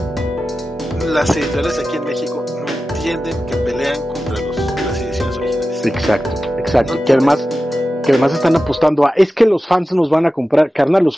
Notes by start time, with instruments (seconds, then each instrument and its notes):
Already playing: 808-style bass G1, tine electric piano B2 E3 B4, harmonium G3 B3 E4 B4, harp F#4 A4 B4
0.17 808-style bass E1, tine electric piano B2, harp B4, kick, closed hi-hat
0.37 tine electric piano B2, harp A4
0.49 closed hi-hat
0.59 closed hi-hat
0.80 tine electric piano E3, snare, closed hi-hat
0.91 808-style bass E1, kick
1.00 tine electric piano B2, harp B4, closed hi-hat
1.22 808-style bass E1, tine electric piano B2, kick
1.33 cross-stick, closed hi-hat
1.42 808-style bass B1, tine electric piano B4, snare, clap
1.54 808-style bass E1, kick
1.63 tine electric piano B2, harp D#5, closed hi-hat
1.69 closed hi-hat
1.75 closed hi-hat
1.80 closed hi-hat
1.84 tine electric piano B2, harp C5, closed hi-hat
2.05 tine electric piano B2, harp B4
2.17 closed hi-hat
2.27 closed hi-hat
2.47 tine electric piano E3, closed hi-hat
2.68 tine electric piano B2, snare, clap
2.89 808-style bass E1, tine electric piano B2, harp A4, kick, cross-stick, closed hi-hat
3.00 closed hi-hat
3.10 tine electric piano B4
3.31 808-style bass E1, tine electric piano B2, kick, closed hi-hat
3.52 808-style bass E1, tine electric piano B2, harp B4, kick, closed hi-hat
3.73 tine electric piano B2, harp A4
3.84 closed hi-hat
3.94 closed hi-hat
4.15 tine electric piano E3, snare, closed hi-hat
4.26 808-style bass E1, kick
4.36 tine electric piano B2, harp B4, closed hi-hat
4.57 808-style bass G1, tine electric piano B2, harp G4, kick
4.68 cross-stick, closed hi-hat
4.78 808-style bass B1, harp F#4, tine electric piano B4, snare, clap
4.89 808-style bass E1, kick
4.99 tine electric piano B2, closed hi-hat
5.10 808-style bass E2
5.20 808-style bass E1, tine electric piano B2, harmonium B3 E4 B4, harp C5, kick, closed hi-hat
5.41 tine electric piano B2, harp B4
5.52 closed hi-hat
5.62 closed hi-hat
5.83 tine electric piano E3, closed hi-hat
5.94 808-style bass E1, kick
6.04 tine electric piano B2, snare, clap
6.25 808-style bass E1, tine electric piano B2, harp A4, kick, cross-stick, closed hi-hat
6.36 closed hi-hat
6.46 tine electric piano B4
6.67 808-style bass G1, tine electric piano B2, kick, closed hi-hat
6.88 tine electric piano B2, harp B4, closed hi-hat
7.09 tine electric piano B2, harp A4
7.20 closed hi-hat
7.30 closed hi-hat
7.51 tine electric piano E3, snare, closed hi-hat
7.72 tine electric piano B2, harp B4, closed hi-hat
7.93 tine electric piano B2
8.04 cross-stick, closed hi-hat
8.13 tine electric piano B4, snare, clap
8.34 tine electric piano B2, harp D#5, closed hi-hat
8.40 closed hi-hat
8.46 closed hi-hat
8.51 closed hi-hat
8.56 808-style bass E1, harp C5, kick, closed hi-hat
8.77 harp B4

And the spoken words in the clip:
las editoriales aquí en México no entienden que pelean contra los, las ediciones originales. Exacto, exacto. No que además, que además están apostando a, es que los fans nos van a comprar, carnal, los